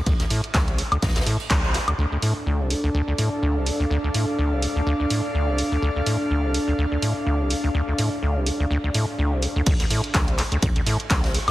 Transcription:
0.06 D2, kick, closed hi-hat, ride
0.20 D2, snare, closed hi-hat
0.30 A2, open hi-hat, ride
0.44 closed hi-hat
0.54 D2, kick, snare, clap, closed hi-hat, ride
0.68 C2, closed hi-hat, ride
0.78 D2, open hi-hat
0.92 D2, closed hi-hat, high woodblock
1.02 D2, kick, snare, closed hi-hat, ride
1.08 snare, ride
1.16 D2, snare, closed hi-hat, ride
1.21 snare, ride
1.26 A2, open hi-hat, ride
1.40 ride
1.50 D2, kick, snare, clap, closed hi-hat
1.64 C2, ride
1.74 D2, snare, open hi-hat, ride
1.88 D2, closed hi-hat, high woodblock
1.98 D2 D4
2.12 D2
2.22 A2 A4, open hi-hat
2.46 D2
2.53 D5
2.60 C2
2.70 D2, open hi-hat
2.84 D2
2.94 D2
3.05 D2 F5
3.18 A2, open hi-hat
3.42 D2
3.56 C2
3.66 D2, open hi-hat
3.80 D2
3.91 D2
4.04 D2
4.14 A2, open hi-hat
4.38 D2
4.52 C2
4.62 D2, open hi-hat
4.76 D2
4.86 D2
5.00 D2
5.10 A2, open hi-hat
5.34 D2
5.48 C2
5.58 D2, open hi-hat
5.72 D2
5.82 D2
5.96 D2
6.06 A2, open hi-hat
6.30 D2
6.44 C2
6.54 D2, open hi-hat
6.68 D2
6.78 D2
6.92 D2
7.02 A2, open hi-hat
7.27 D2
7.40 C2
7.50 D2, open hi-hat
7.64 D2
7.75 D2
7.88 D2
7.98 A2, open hi-hat
8.22 D2
8.36 C2
8.46 D2, open hi-hat
8.60 D2
8.71 D2
8.84 D2
8.94 A2, open hi-hat
9.19 D2
9.32 C2
9.43 D2, open hi-hat
9.56 D2
9.66 D2, kick, closed hi-hat, crash, ride
9.79 D2, snare, closed hi-hat
9.90 A2, open hi-hat, ride
10.04 closed hi-hat
10.14 D2, kick, snare, clap, closed hi-hat, ride
10.28 C2, closed hi-hat
10.38 D2, clap, open hi-hat, ride
10.52 D2, closed hi-hat
10.62 D2, kick, closed hi-hat, ride
10.76 D2, closed hi-hat
10.86 A2, snare, open hi-hat, ride
11.00 closed hi-hat
11.10 D2, kick, snare, clap, closed hi-hat, ride
11.24 C2, snare, closed hi-hat
11.34 D2, open hi-hat, ride
11.48 D2, snare

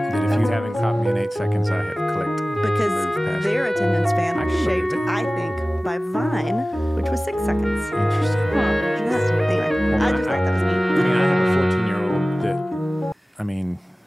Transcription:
Already playing: C#4 C#5
0.13 G#2 D#4
0.43 B3
0.74 A#2 C#4
1.05 B4
1.35 G#2 G#4
1.66 A#4
1.96 D#3 F4 G#4
2.26 D#4
2.55 G#2 G#4
2.85 F4
3.16 D#3 F#4 A#4
3.46 B4
3.76 G#2 F4
4.05 F#4 F5
4.35 D#2 D#4
4.65 F#4
4.95 A#2 D#4
5.24 C#4
5.55 D#2
5.84 F#4
6.14 A#2 D#4
6.44 F4
6.73 D#2 D#4
7.03 C#4
7.32 C#2 D#3 G#4
7.64 A#4
7.92 G#2 F4 G#4
8.21 D#4 B4
8.51 C#2 G#4 C#5
8.80 F4 C#5
9.10 G#2 F#4 B4
9.40 D#5
9.70 C#2 D#4 C#5
10.00 D#4 B4
10.29 F#2 F#3 C#4 A#4
10.59 F4
10.89 C#3 D#4
11.19 C#4
11.50 F#2
11.80 F#4
12.09 C#3 D#4
12.40 F4
12.71 D#3 D#4
13.02 C#4

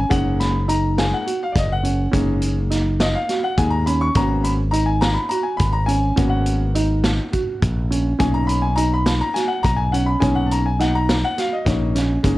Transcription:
Already playing: G#5
0.09 F#1 G#3 A#3 C#4 D#4 F#5, kick, closed hi-hat
0.40 B5, snare, closed hi-hat
0.68 D#4 A#5, closed hi-hat
0.97 G#3 A#3 D#4 G#5, snare, closed hi-hat
1.14 F#5
1.26 F#4, closed hi-hat
1.43 F5
1.52 F#1 D5, kick, snare, closed hi-hat
1.58 D#5
1.72 F#5
1.83 C#4, closed hi-hat
2.11 F#1 G#3 A#3 C#4 D#4, kick, closed hi-hat
2.42 closed hi-hat
2.70 D#4, snare, closed hi-hat
3.00 D#5, snare, closed hi-hat
3.14 F5
3.29 F#4, snare, closed hi-hat
3.44 F#5
3.58 D#2 G#3 A#3 D#4 G#5, kick, closed hi-hat
3.70 A#5
3.86 C#4 B5, closed hi-hat
4.01 C#6
4.15 G#1 A#3 B3 C#4 F#4 A#5, kick, closed hi-hat
4.44 B5, closed hi-hat
4.71 D#4 A#5, closed hi-hat
4.86 G#5
5.01 A#5, snare, closed hi-hat
5.14 B5
5.29 F#4 A#5, closed hi-hat
5.43 G#5
5.57 G#1 B5, kick, closed hi-hat
5.73 A#5
5.86 C#4 G#5, closed hi-hat
6.16 G#1 A#3 B3 C#4 F#4, kick, closed hi-hat
6.30 F#5
6.46 closed hi-hat
6.75 D#4, closed hi-hat
7.04 snare, closed hi-hat
7.32 F#4, kick, closed hi-hat
7.62 A#1, kick, closed hi-hat
7.90 C#4, closed hi-hat
8.19 B1 A#3 C#4 D#4 G#5, kick, closed hi-hat
8.34 A#5
8.47 B5, closed hi-hat
8.62 G#5
8.76 D#4 A#5, closed hi-hat
8.94 B5
9.06 snare, closed hi-hat
9.21 A#5
9.34 F#4 G#5, snare, closed hi-hat
9.48 F#5
9.63 B1 A#5, kick, closed hi-hat
9.76 G#5
9.92 C#4 F#5, closed hi-hat
10.06 B5
10.19 B1 A#3 C#4 D#4 G#5, kick, closed hi-hat
10.35 F#5
10.46 A5
10.51 A#5, closed hi-hat
10.66 G#5
10.79 D#4 F#5, snare, closed hi-hat
10.95 A#5
11.09 snare, closed hi-hat
11.24 F#5
11.37 F#4 F5, snare, closed hi-hat
11.53 D#5
11.65 A#1 A#3 C#4 D#4, kick, snare, closed hi-hat
11.95 C#4, snare, closed hi-hat
12.23 F#1 G#3 A#3 C#4 D#4, kick, closed hi-hat

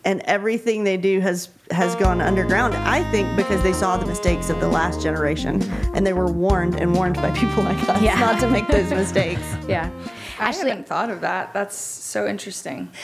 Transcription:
1.81 A#3
2.04 A#1 G#3 G#4, kick, closed hi-hat
2.27 A#1 F4, closed hi-hat
2.49 snare, closed hi-hat
2.60 G#1
2.71 D#4 F4, closed hi-hat
2.94 D#4, closed hi-hat
3.15 A#1 C4, closed hi-hat
3.39 A#3 C4, snare, closed hi-hat
3.50 D#2
3.61 F4, kick, closed hi-hat
3.73 D#2
3.83 A#3, closed hi-hat
3.95 G1
4.05 G#3, closed hi-hat
4.27 F1 G#4, kick, closed hi-hat
4.49 F1 F4, closed hi-hat
4.71 snare, closed hi-hat
4.83 D#2
4.94 D#4, closed hi-hat
5.16 closed hi-hat
5.38 F1 C4, closed hi-hat
5.60 A#3, snare, closed hi-hat
5.72 G#1
5.82 F4, kick, closed hi-hat
5.94 G#1
6.06 snare, closed hi-hat
6.16 D2
6.27 closed hi-hat
6.50 D#2 G4, kick, closed hi-hat
6.71 D#2 F4, closed hi-hat
6.94 snare, closed hi-hat
7.06 D2
7.16 D#4 F4, closed hi-hat
7.37 G4, closed hi-hat
7.60 D#2 C4, closed hi-hat
7.81 A#3 G4, snare, closed hi-hat
7.94 G2
8.05 F4, kick, closed hi-hat
8.16 G2
8.27 F4, closed hi-hat
8.39 C2
8.50 closed hi-hat
8.72 F2 D#4 G#4, kick, closed hi-hat
8.94 F2 F4, snare, closed hi-hat
9.17 snare, closed hi-hat
9.27 D#2
9.39 D#4, closed hi-hat
9.61 C4, closed hi-hat
9.83 F2 C4, kick, closed hi-hat
10.06 A#3 F4, snare, closed hi-hat
10.17 G#2
10.28 F4, kick, closed hi-hat
10.40 G#2
10.50 G2, kick, closed hi-hat
10.73 F2, closed hi-hat

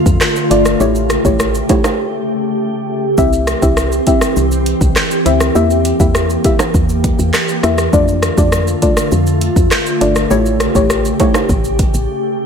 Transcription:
Already playing: D3 A3 F4
0.06 F2, kick, maracas, shaker
0.21 cross-stick, clap, maracas, shaker
0.36 maracas, shaker
0.50 G1 A3 D4 F4 D5, closed hi-hat, maracas, shaker
0.65 cross-stick, maracas, shaker
0.80 A1 C#3 A3 E4 G4 C#5, maracas, shaker
0.95 maracas, shaker
1.10 cross-stick, closed hi-hat, maracas, shaker
1.25 A1 A3 E4 G4 C#5, kick, maracas, shaker
1.39 cross-stick, maracas, shaker
1.55 maracas, shaker
1.69 A3 E4 G4 C#5, kick, closed hi-hat, high timbale, shaker, maracas
1.84 cross-stick, high timbale, maracas, shaker
3.18 C2 E3 C4 E4 G4 E5, kick, shaker, maracas
3.33 maracas, shaker
3.47 cross-stick, closed hi-hat, maracas, shaker
3.62 C2 C4 E4 G4 E5, kick, maracas, shaker
3.77 cross-stick, maracas, shaker
3.92 shaker, maracas
4.07 C4 E4 G4 E5, kick, closed hi-hat, shaker, maracas
4.21 cross-stick, shaker, maracas
4.36 C2, shaker, maracas
4.51 shaker, maracas
4.66 closed hi-hat, shaker
4.81 C2, kick, shaker, maracas
4.96 cross-stick, clap, shaker, maracas
5.11 maracas, shaker
5.25 D2 C4 E4 G4 E5, closed hi-hat, shaker, maracas
5.40 cross-stick, shaker, maracas
5.55 E2 E3 A#3 E4 G4 E5, shaker, maracas
5.70 maracas, shaker
5.85 closed hi-hat, shaker, maracas
6.00 E2 A#3 E4 G4 E5, kick, shaker, maracas
6.15 cross-stick, maracas, shaker
6.30 shaker, maracas
6.44 A#3 E4 G4 E5, kick, closed hi-hat, shaker, maracas
6.59 cross-stick, high timbale, shaker, maracas
6.74 E2, kick, shaker, maracas
6.89 shaker, maracas
7.04 kick, closed hi-hat, shaker
7.19 E2, maracas, shaker
7.34 cross-stick, clap, shaker, maracas
7.48 maracas, shaker
7.63 E2 A#3 E4 G4 E5, cross-stick, closed hi-hat, maracas, shaker
7.78 cross-stick, maracas, shaker
7.93 F2 D3 A3 D4 F4 D5, kick, shaker, maracas
8.08 maracas, shaker
8.22 cross-stick, closed hi-hat, maracas, shaker
8.37 F2 A3 D4 F4 D5, kick, maracas, shaker
8.52 cross-stick, maracas, shaker
8.67 shaker, maracas
8.82 A3 D4 F4 D5, kick, closed hi-hat, shaker, maracas
8.97 cross-stick, maracas, shaker
9.12 F2, shaker, maracas
9.26 shaker, maracas
9.41 closed hi-hat, shaker
9.56 F2, kick, maracas, shaker
9.71 cross-stick, clap, maracas, shaker
9.86 maracas, shaker
10.01 G1 A3 D4 F4 D5, closed hi-hat, maracas, shaker
10.16 cross-stick, maracas, shaker
10.30 A1 C#3 A3 E4 G4 C#5, shaker, maracas
10.46 maracas, shaker
10.60 cross-stick, closed hi-hat, maracas, shaker
10.75 A1 A3 E4 G4 C#5, kick, shaker, maracas
10.90 cross-stick, maracas, shaker
11.05 shaker, maracas
11.19 A3 E4 G4 C#5, kick, closed hi-hat, high timbale, shaker, maracas
11.34 cross-stick, high timbale, shaker, maracas
11.49 A1, kick, shaker, maracas
11.64 shaker, maracas
11.79 kick, closed hi-hat, shaker
11.94 A1, maracas, shaker

